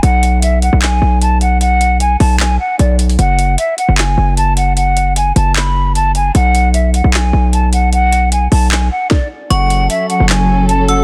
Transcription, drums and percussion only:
0.03 closed hi-hat
0.23 closed hi-hat
0.42 closed hi-hat
0.62 closed hi-hat
0.82 clap, closed hi-hat
1.22 closed hi-hat
1.41 closed hi-hat
1.61 closed hi-hat
1.81 closed hi-hat
2.00 closed hi-hat
2.20 open hi-hat
2.40 clap, closed hi-hat
2.79 closed hi-hat
2.99 closed hi-hat, open hi-hat
3.09 closed hi-hat
3.19 closed hi-hat
3.39 closed hi-hat
3.58 closed hi-hat
3.78 closed hi-hat
3.98 clap, closed hi-hat
4.37 closed hi-hat
4.57 closed hi-hat
4.77 closed hi-hat
4.97 closed hi-hat
5.16 closed hi-hat
5.36 closed hi-hat
5.56 clap, closed hi-hat
5.95 closed hi-hat
6.15 closed hi-hat
6.35 closed hi-hat
6.55 closed hi-hat
6.74 closed hi-hat
6.94 closed hi-hat
7.14 clap, closed hi-hat
7.53 closed hi-hat
7.73 closed hi-hat
7.93 closed hi-hat
8.12 closed hi-hat
8.32 closed hi-hat
8.52 open hi-hat
8.71 clap, closed hi-hat
9.11 kick, snare
9.50 closed hi-hat
9.70 closed hi-hat
9.90 closed hi-hat
10.10 closed hi-hat
10.29 clap, closed hi-hat
10.69 closed hi-hat
10.88 closed hi-hat

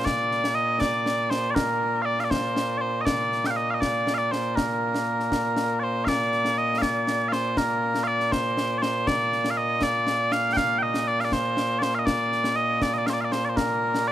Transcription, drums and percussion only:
0.06 concert bass drum, snare
0.31 snare
0.44 snare
0.81 concert bass drum, snare
1.06 snare
1.31 snare
1.56 concert bass drum, snare
2.19 snare
2.31 concert bass drum, snare
2.56 snare
3.07 concert bass drum, snare
3.32 snare
3.44 snare
3.82 concert bass drum, snare
4.07 snare
4.33 snare
4.57 concert bass drum, snare
4.95 snare
5.20 snare
5.32 concert bass drum, snare
5.57 snare
6.07 concert bass drum, snare
6.32 snare
6.45 snare
6.82 concert bass drum, snare
7.07 snare
7.32 snare
7.57 concert bass drum, snare
7.95 snare
8.20 snare
8.32 concert bass drum, snare
8.57 snare
8.83 snare
9.07 concert bass drum, snare
9.32 snare
9.44 snare
9.82 concert bass drum, snare
10.07 snare
10.32 snare
10.57 concert bass drum, snare
10.94 snare
11.20 snare
11.32 concert bass drum, snare
11.57 snare
11.82 snare
12.07 concert bass drum, snare
12.32 snare
12.44 snare
12.82 concert bass drum, snare
13.07 snare
13.32 snare
13.57 concert bass drum, snare
13.94 snare

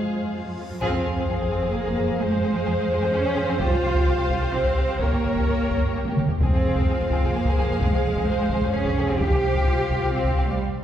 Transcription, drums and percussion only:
0.82 taiko
3.60 taiko
3.95 taiko
4.29 taiko
4.64 taiko
5.00 taiko
5.35 taiko
5.71 taiko
6.05 taiko high
6.17 taiko mid
6.29 taiko low
6.40 taiko
6.76 taiko
7.10 taiko
7.45 taiko
7.81 taiko
8.16 taiko
8.50 taiko
8.85 taiko
9.20 taiko
9.55 taiko
9.90 taiko
10.25 taiko

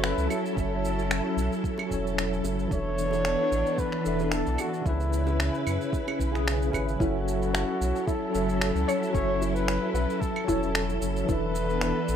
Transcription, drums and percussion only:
0.04 finger snap, shaker
0.18 shaker
0.30 high bongo, claves, shaker
0.46 shaker
0.57 kick, shaker
0.85 shaker
0.99 shaker
1.11 finger snap, shaker
1.38 shaker
1.53 shaker
1.64 kick, shaker
1.78 high bongo, claves
1.91 kick, shaker
2.07 shaker
2.18 finger snap, shaker
2.33 shaker
2.44 high bongo, shaker
2.59 shaker
2.71 kick, shaker
2.98 shaker
3.11 high bongo, shaker
3.25 finger snap, shaker
3.52 shaker
3.67 shaker
3.78 kick, shaker
3.92 finger snap
4.05 shaker
4.19 high bongo, shaker
4.32 finger snap, shaker
4.47 shaker
4.58 high bongo, claves, shaker
4.74 shaker
4.86 kick, shaker
5.00 shaker
5.13 shaker
5.27 high bongo, shaker
5.40 finger snap, shaker
5.55 shaker
5.67 claves, shaker
5.81 shaker
5.93 kick, shaker
6.08 high bongo, claves
6.20 kick, shaker
6.35 finger snap, shaker
6.48 finger snap, shaker
6.62 shaker
6.73 kick, high bongo, claves, shaker
6.89 shaker
7.00 kick, shaker
7.28 shaker
7.42 shaker
7.55 finger snap, shaker
7.82 shaker
7.96 shaker
8.07 kick, shaker
8.35 shaker
8.49 shaker
8.62 finger snap, shaker
8.76 shaker
8.89 claves, shaker
9.03 shaker
9.14 kick, shaker
9.42 shaker
9.56 shaker
9.68 finger snap, shaker
9.95 shaker
10.10 shaker
10.22 kick, shaker
10.36 claves
10.48 kick, shaker
10.63 shaker
10.75 finger snap, shaker
10.90 shaker
11.02 shaker
11.16 shaker
11.29 kick, shaker
11.55 shaker
11.70 shaker
11.81 finger snap, shaker
12.08 shaker

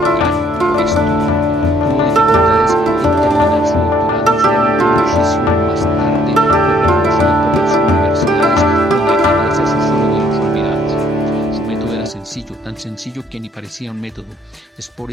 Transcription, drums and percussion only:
0.02 tabla na
0.21 tabla na, tabla ge
0.56 tabla te
0.74 tabla na
0.92 tabla tin, tabla ge
1.28 tabla na, tabla ge
1.63 tabla tin, tabla ge
1.81 tabla na
1.91 tabla ke
1.99 tabla na
2.34 tabla na, tabla ge
2.52 tabla te
2.70 tabla te
2.78 tabla te
2.88 tabla ke
2.97 tabla te
3.04 tabla tin, tabla ge
3.40 tabla na, tabla ge
3.75 tabla tin, tabla ge
3.92 tabla na
4.09 tabla na
4.27 tabla na
4.44 tabla na
4.79 tabla te
4.87 tabla te
4.96 tabla ke
5.04 tabla te
5.13 tabla tin, tabla ge
5.47 tabla na, tabla ge
5.81 tabla tin, tabla ge
5.99 tabla na
6.15 tabla te
6.33 tabla te
6.50 tabla na, tabla ge
6.68 tabla te
6.84 tabla na, tabla ge
7.19 tabla tin, tabla ge
7.54 tabla ke
7.71 tabla na
7.88 tabla na, tabla ge
8.22 tabla ke
8.40 tabla na
8.57 tabla na, tabla ge
8.91 tabla ke
9.07 tabla na
9.24 tabla na, tabla ge

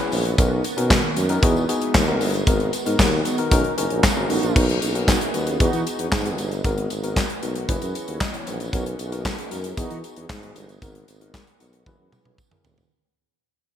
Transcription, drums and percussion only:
0.12 open hi-hat, tambourine
0.25 closed hi-hat, tambourine
0.38 kick, closed hi-hat, tambourine
0.64 closed hi-hat, tambourine
0.78 closed hi-hat, tambourine
0.90 kick, snare, clap, tambourine
1.16 closed hi-hat, tambourine
1.29 closed hi-hat, tambourine
1.43 kick, closed hi-hat, tambourine
1.56 tambourine
1.69 closed hi-hat, tambourine
1.82 closed hi-hat
1.95 kick, snare, clap, tambourine
2.21 open hi-hat, tambourine
2.34 closed hi-hat, tambourine
2.47 kick, closed hi-hat, tambourine
2.60 closed hi-hat
2.73 closed hi-hat, tambourine
2.86 closed hi-hat, tambourine
2.99 kick, snare, clap, tambourine
3.25 closed hi-hat, tambourine
3.38 closed hi-hat
3.51 kick, closed hi-hat, tambourine
3.64 closed hi-hat
3.78 closed hi-hat, tambourine
3.90 closed hi-hat
4.04 kick, snare, clap, tambourine
4.30 open hi-hat, tambourine
4.43 closed hi-hat, tambourine
4.56 kick, crash, tambourine
4.69 closed hi-hat
4.82 closed hi-hat, tambourine
4.95 closed hi-hat
5.08 kick, snare, clap, tambourine
5.21 closed hi-hat
5.34 closed hi-hat, tambourine
5.47 closed hi-hat, tambourine
5.60 kick, closed hi-hat, tambourine
5.73 closed hi-hat, tambourine
5.86 closed hi-hat, tambourine
5.99 closed hi-hat
6.12 kick, snare, clap, tambourine
6.26 closed hi-hat
6.38 closed hi-hat, tambourine
6.51 closed hi-hat, tambourine
6.64 kick, closed hi-hat, tambourine
6.78 closed hi-hat
6.90 closed hi-hat, tambourine
7.03 closed hi-hat, tambourine
7.16 kick, snare, clap, tambourine
7.30 closed hi-hat
7.43 closed hi-hat, tambourine
7.55 closed hi-hat
7.69 kick, closed hi-hat, tambourine
7.82 closed hi-hat, tambourine
7.95 closed hi-hat, tambourine
8.08 closed hi-hat
8.21 kick, snare, clap, tambourine
8.34 closed hi-hat
8.47 closed hi-hat, tambourine
8.60 closed hi-hat, tambourine
8.73 kick, closed hi-hat, tambourine
8.86 closed hi-hat
8.99 closed hi-hat, tambourine
9.12 closed hi-hat, tambourine
9.25 kick, snare, clap, tambourine
9.38 closed hi-hat
9.51 closed hi-hat, tambourine
9.64 closed hi-hat, tambourine
9.77 kick, closed hi-hat, tambourine
9.90 closed hi-hat
10.04 closed hi-hat, tambourine
10.16 closed hi-hat
10.30 kick, snare, clap, tambourine
10.43 closed hi-hat
10.55 closed hi-hat, tambourine
10.69 closed hi-hat, tambourine
10.82 kick, closed hi-hat, tambourine
10.95 closed hi-hat
11.08 closed hi-hat, tambourine
11.21 closed hi-hat
11.34 kick, snare, clap, tambourine
11.47 closed hi-hat
11.60 closed hi-hat, tambourine
11.73 closed hi-hat
11.86 kick, high tom, tambourine
12.12 mid tom, tambourine
12.25 mid tom
12.38 kick, tambourine
12.51 mid tom
12.64 floor tom, tambourine
12.78 floor tom, tambourine

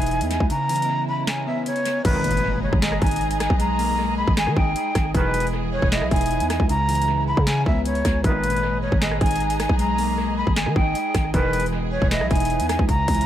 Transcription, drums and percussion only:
0.02 closed hi-hat
0.06 closed hi-hat
0.11 closed hi-hat
0.21 closed hi-hat
0.31 closed hi-hat
0.40 kick
0.50 closed hi-hat
0.69 closed hi-hat, open hi-hat
0.76 closed hi-hat
0.82 closed hi-hat
1.27 snare, closed hi-hat
1.66 closed hi-hat
1.76 closed hi-hat
1.85 closed hi-hat
2.05 kick, closed hi-hat, crash
2.24 closed hi-hat
2.31 closed hi-hat
2.37 closed hi-hat
2.73 kick
2.82 snare, closed hi-hat
2.92 cross-stick
3.02 kick, closed hi-hat
3.06 closed hi-hat
3.11 closed hi-hat
3.16 closed hi-hat
3.21 closed hi-hat
3.31 closed hi-hat
3.40 cross-stick, closed hi-hat
3.50 kick
3.60 closed hi-hat
3.79 open hi-hat
4.27 kick
4.37 snare, closed hi-hat
4.47 cross-stick
4.57 kick
4.76 closed hi-hat
4.95 kick, cross-stick, closed hi-hat
5.14 kick, closed hi-hat
5.34 closed hi-hat
5.40 closed hi-hat
5.47 closed hi-hat
5.82 kick
5.92 snare, closed hi-hat
6.02 cross-stick
6.11 kick, closed hi-hat
6.16 closed hi-hat
6.21 closed hi-hat
6.26 closed hi-hat
6.31 closed hi-hat
6.40 closed hi-hat
6.50 cross-stick, closed hi-hat
6.60 kick
6.69 closed hi-hat
6.89 closed hi-hat, open hi-hat
6.95 closed hi-hat
7.02 closed hi-hat
7.37 kick
7.47 snare, closed hi-hat
7.66 kick
7.86 closed hi-hat
7.95 closed hi-hat
8.05 kick, cross-stick, closed hi-hat
8.24 kick, closed hi-hat
8.44 closed hi-hat
8.50 closed hi-hat
8.56 closed hi-hat
8.92 kick
9.02 snare, closed hi-hat
9.11 cross-stick
9.21 kick, closed hi-hat
9.26 closed hi-hat
9.31 closed hi-hat
9.36 closed hi-hat
9.40 closed hi-hat
9.50 closed hi-hat
9.60 cross-stick, closed hi-hat
9.69 kick
9.79 closed hi-hat
9.98 open hi-hat
10.47 kick
10.56 snare, closed hi-hat
10.66 cross-stick
10.76 kick
10.95 closed hi-hat
11.15 kick, cross-stick, closed hi-hat
11.34 kick, closed hi-hat
11.53 closed hi-hat
11.60 closed hi-hat
11.66 closed hi-hat
12.02 kick
12.11 snare, closed hi-hat
12.21 cross-stick
12.31 kick, closed hi-hat
12.35 closed hi-hat
12.40 closed hi-hat
12.45 closed hi-hat
12.50 closed hi-hat
12.60 closed hi-hat
12.69 cross-stick, closed hi-hat
12.79 kick
12.89 kick, closed hi-hat
13.08 kick, closed hi-hat, open hi-hat
13.15 closed hi-hat
13.21 closed hi-hat

